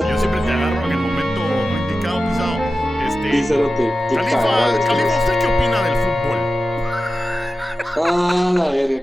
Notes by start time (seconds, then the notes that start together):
Already playing: D#2 C5
0.06 G#3 F#5
0.44 A#3 F#4 D#5
0.83 F2 C#4 A#4 C#5
1.25 G#2
1.46 C4
1.67 F#2 A#3
1.89 G#3
2.11 F2 A3 A4 F5
2.34 A#3
2.56 D#2 C4 A5
2.81 C#4
3.04 C#2 D#4 A5
3.30 F4
3.54 A#2 F4 C#5 A#5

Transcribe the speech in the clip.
Yo siempre te agarro en el momento no indicado, pisado. Este. Sí, Califa, Califa, ¿usted qué opina del fútbol? Ah, la verga,